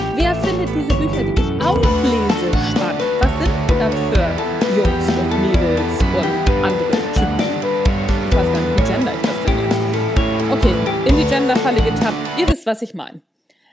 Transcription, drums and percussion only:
0.20 kick medium
0.20 closed hi-hat medium
0.43 snare loud
0.43 closed hi-hat medium
0.67 closed hi-hat medium
0.90 kick loud
0.90 snare soft
0.90 closed hi-hat medium
1.13 closed hi-hat medium
1.36 kick loud
1.36 closed hi-hat medium
1.61 snare medium
1.76 floor tom medium
1.83 kick loud
1.83 crash loud
2.07 snare soft
2.07 ride medium
2.29 snare loud
2.29 ride loud
2.53 kick medium
2.53 ride medium
2.76 snare loud
2.76 ride loud
2.99 snare soft
2.99 ride medium
3.22 kick loud
3.22 ride loud
3.45 kick medium
3.45 snare soft
3.45 ride medium
3.68 kick loud
3.68 ride loud
3.92 ride medium
4.15 kick loud
4.15 ride loud
4.38 ride medium
4.61 snare loud
4.61 ride loud
4.85 kick medium
4.85 ride medium
5.08 snare loud
5.08 ride loud
5.31 ride medium
5.54 kick loud
5.54 ride loud
5.77 ride medium
6.00 kick loud
6.00 ride loud
6.23 ride medium
6.46 kick loud
6.46 ride loud
6.70 ride medium
6.93 snare loud
6.93 ride loud
7.15 kick medium
7.15 ride medium
7.39 snare loud
7.39 ride loud
7.62 ride medium
7.85 kick loud
7.85 ride loud
8.08 kick medium
8.08 snare soft
8.08 ride medium
8.31 kick loud
8.31 ride loud
8.55 snare soft
8.55 ride medium
8.78 kick loud
8.78 ride loud
9.01 ride medium
9.24 snare loud
9.24 ride loud
9.47 kick medium
9.47 ride medium
9.71 snare loud
9.71 ride loud
9.93 ride medium
10.16 kick loud
10.16 ride loud
10.39 ride medium
10.62 kick loud
10.62 ride loud
10.86 ride medium
11.09 kick loud
11.09 crash loud
11.32 ride medium
11.55 snare loud
11.55 ride loud
11.78 kick medium
11.78 ride medium
12.01 snare loud
12.01 ride loud
12.25 ride medium
12.48 kick loud
12.48 snare soft
12.48 ride loud

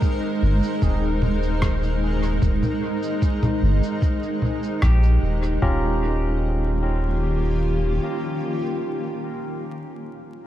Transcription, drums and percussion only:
0.02 kick loud
0.02 shaker medium
0.63 shaker soft
0.82 kick loud
0.82 shaker medium
1.22 low conga medium
1.43 shaker soft
1.62 kick loud
1.62 cross-stick medium
1.62 shaker medium
1.83 shaker soft
2.23 shaker soft
2.42 kick loud
2.42 shaker medium
2.63 low conga medium
2.63 shaker soft
3.03 shaker soft
3.22 kick loud
3.22 shaker medium
3.43 low conga medium
3.43 shaker soft
3.83 shaker soft
4.02 kick loud
4.02 shaker medium
4.23 shaker soft
4.42 low conga medium
4.63 shaker soft
4.82 kick loud
4.82 cross-stick medium
4.82 shaker medium
5.03 shaker soft
5.43 shaker soft
5.62 kick loud

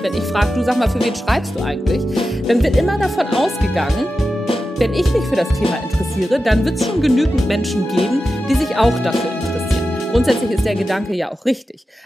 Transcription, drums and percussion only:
0.12 snare soft
0.12 closed hi-hat medium
0.41 kick loud
0.41 closed hi-hat loud
0.71 closed hi-hat loud
0.86 kick medium
1.00 snare loud
1.00 closed hi-hat medium
1.29 kick medium
1.29 closed hi-hat medium
1.45 snare soft
1.58 closed hi-hat medium
1.87 kick medium
1.87 closed hi-hat medium
2.15 snare loud
2.15 closed hi-hat medium
2.44 snare soft
2.44 open hi-hat medium
2.61 kick medium
2.73 kick loud
2.73 closed hi-hat loud
3.03 closed hi-hat medium
3.32 snare loud
3.32 closed hi-hat medium
3.61 kick medium
3.61 closed hi-hat medium
3.77 snare soft
3.89 kick loud
3.89 closed hi-hat medium
4.19 kick medium
4.19 closed hi-hat medium
4.47 snare loud
4.47 closed hi-hat medium
4.76 closed hi-hat medium
5.05 kick loud
5.05 closed hi-hat loud
5.35 closed hi-hat medium
5.50 kick medium
5.64 snare loud
5.64 closed hi-hat medium
5.93 kick medium
5.93 closed hi-hat medium
6.09 snare soft
6.21 closed hi-hat medium
6.51 kick medium
6.51 closed hi-hat medium
6.79 snare loud
6.79 closed hi-hat medium
7.08 snare soft
7.08 closed hi-hat medium
7.25 kick medium
7.38 kick loud
7.38 closed hi-hat loud
7.68 closed hi-hat medium
7.97 snare loud
7.97 closed hi-hat medium
8.26 kick medium
8.26 closed hi-hat medium
8.54 kick medium
8.54 closed hi-hat medium
8.83 kick medium
8.83 closed hi-hat medium
9.12 snare loud
9.12 closed hi-hat medium
9.40 snare soft
9.40 closed hi-hat medium
9.71 kick loud
9.71 closed hi-hat loud
10.00 closed hi-hat medium
10.15 kick medium
10.29 snare loud
10.29 closed hi-hat medium
10.58 kick medium
10.58 closed hi-hat medium
10.74 snare soft
10.87 closed hi-hat medium

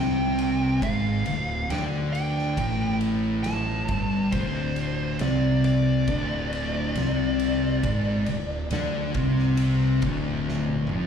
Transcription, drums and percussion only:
0.39 ride medium
0.82 kick loud
0.82 ride medium
1.26 ride medium
1.70 snare loud
1.70 ride medium
2.15 ride medium
2.38 snare soft
2.57 kick loud
2.57 ride loud
3.01 ride medium
3.44 snare loud
3.44 ride loud
3.88 kick loud
3.88 ride medium
4.32 kick loud
4.32 ride loud
4.76 ride medium
5.19 snare loud
5.19 ride medium
5.64 ride medium
6.08 kick loud
6.08 ride medium
6.53 ride medium
6.96 snare loud
6.96 ride medium
7.40 ride medium
7.84 kick loud
7.84 ride medium
8.26 ride medium
8.71 snare loud
8.71 ride medium
9.14 kick loud
9.14 ride medium
9.39 snare soft
9.57 ride medium
10.02 kick loud
10.02 ride medium
10.48 snare medium
10.68 high tom medium
10.89 mid tom medium

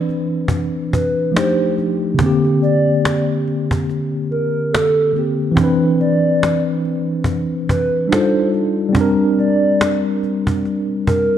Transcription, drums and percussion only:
0.09 cajon slap soft
0.48 cajon bass medium
0.93 cajon bass medium
1.37 cajon slap loud
1.78 cajon slap soft
2.19 cajon bass loud
2.45 cajon slap soft
2.63 cajon slap soft
3.05 cajon slap loud
3.48 cajon slap soft
3.71 cajon bass medium
3.89 cajon slap soft
4.32 cajon slap soft
4.74 cajon slap loud
5.16 cajon slap soft
5.57 cajon bass loud
6.01 cajon slap soft
6.43 cajon slap medium
6.85 cajon slap soft
7.24 cajon bass medium
7.69 cajon bass medium
8.12 cajon slap loud
8.54 cajon slap soft
8.95 cajon bass loud
9.39 cajon slap soft
9.81 cajon slap loud
10.23 cajon slap soft
10.47 cajon bass medium
10.65 cajon slap soft
11.07 cajon bass medium

